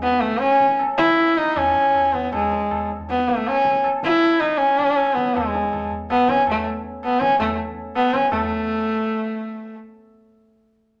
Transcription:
0.03 sarangi B3, tabla te
0.13 tabla te
0.21 sarangi A3, tabla ke
0.32 tabla te
0.38 sarangi C#4, tabla te
0.51 tabla te
0.60 tabla ke
0.70 tabla te
0.79 tabla na
0.98 sarangi E4, tabla ke
1.08 tabla te
1.18 tabla te
1.27 tabla te
1.37 sarangi D#4, tabla ke
1.47 tabla te
1.56 sarangi C#4, tabla na, tabla ge
1.75 tabla ge
1.94 tabla na, tabla ge
2.14 sarangi B3, tabla ge
2.33 sarangi G#3, tabla na, tabla ge
2.52 tabla te
2.71 tabla na, tabla ge
2.90 tabla te
3.00 tabla ge
3.09 sarangi B3, tabla te
3.19 tabla te
3.28 sarangi A3, tabla ke
3.37 tabla te
3.46 sarangi C#4, tabla na
3.65 tabla ke
3.84 tabla na
4.03 sarangi E4, tabla ke
4.12 tabla te
4.22 tabla na
4.40 sarangi D#4, tabla ke
4.58 sarangi C#4, tabla te
4.70 tabla te
4.79 tabla ke
4.89 tabla te
4.98 tabla na
5.15 sarangi B3, tabla ke
5.35 sarangi G#3, tabla na, tabla ge
5.55 tabla te
5.73 tabla na, tabla ge
5.91 tabla ge
6.10 sarangi B3, tabla na
6.29 sarangi C#4, tabla ke
6.47 sarangi A3, tabla na, tabla ge
7.03 sarangi B3, tabla na
7.20 sarangi C#4, tabla ke
7.40 sarangi A3, tabla na, tabla ge
7.95 sarangi B3, tabla na
8.14 sarangi C#4, tabla ke
8.32 sarangi A3, tabla na, tabla ge

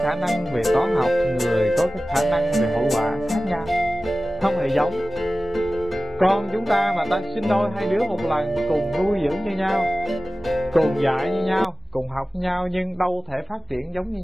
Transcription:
Already playing: nylon-string guitar D3 D4, charango A4 D5 F5, quena D5, pan flute D5
0.26 nylon-string guitar A3, charango A4 D5 F5, quena F5, pan flute F5, shaker
0.46 charango D5 F5
0.64 nylon-string guitar F3, charango A4 C5 F5, pan flute A4, quena A4, shaker
1.01 nylon-string guitar C4, charango A4 C5 F5, pan flute C5, quena C5
1.20 charango C5 F5
1.39 nylon-string guitar F3, charango A4 C5 F5, quena C5, pan flute C5, shaker
1.76 nylon-string guitar C4, charango A4 C5 F5, shaker
1.97 charango C5 F5
2.08 pan flute F5, quena A5
2.15 nylon-string guitar D3, charango A4 D5 F5, quena D5, pan flute D5, shaker
2.52 nylon-string guitar A3, charango A4 D5 F5, shaker
2.72 charango D5 F5
2.91 nylon-string guitar D4, charango A4 D5 F5, shaker
3.29 nylon-string guitar A3, charango A4 D5 F5, shaker
3.47 charango D5 F5
3.66 nylon-string guitar F3, charango A4 C5 F5, pan flute F5
4.02 nylon-string guitar C4 F4 A4, charango A4 C5 F5, pan flute D5
4.23 charango C5 F5
4.41 nylon-string guitar C3, charango A4 C5 F5, pan flute C5
4.68 pan flute C5
4.78 nylon-string guitar C4 F4 A4, charango A4 C5 F5
4.91 pan flute A4
4.98 charango C5 F5
5.11 pan flute C5
5.16 nylon-string guitar F3, charango A4 C5 F5, pan flute A4
5.54 nylon-string guitar C4 F4 A4, charango A4 C5 F5
5.72 charango C5 F5
5.91 nylon-string guitar C3, charango A4 C5 F5
6.29 nylon-string guitar C4 F4 A4, charango A4 C5 F5
6.48 charango C5 F5
6.66 nylon-string guitar D3, charango A4 D5 F5
6.70 pan flute F5
7.04 nylon-string guitar D4 F4 A4, charango A4 D5 F5
7.10 pan flute D5
7.23 charango D5 F5
7.43 nylon-string guitar A2, charango A4 D5 F5
7.47 pan flute C5
7.76 nylon-string guitar D4, pan flute D5
7.80 nylon-string guitar F4 A4, charango A4 D5 F5
7.99 charango D5 F5, pan flute F5
8.18 nylon-string guitar A#2, charango A#4 D5 F5
8.23 pan flute D5
8.56 nylon-string guitar D4 F4 A#4, charango A#4 D5 F5
8.75 charango D5 F5
8.93 nylon-string guitar F2, charango A#4 D5 F5
9.30 nylon-string guitar D4 F4 A#4, charango A#4 D5 F5
9.50 charango D5 F5
9.68 nylon-string guitar F2, charango A4 C5 F5, pan flute F5
10.05 nylon-string guitar A3 C4 F4, charango A4 C5 F5, pan flute D5
10.25 charango C5 F5
10.44 nylon-string guitar C3, charango A4 C5 F5, pan flute C5
10.72 pan flute C5
10.80 nylon-string guitar A3 C4 F4, charango A4 C5 F5
10.94 pan flute A4
10.99 charango C5 F5
11.18 nylon-string guitar F2, charango A4 C5 F5, pan flute A4
11.56 nylon-string guitar A3 C4 F4, charango A4 C5 F5

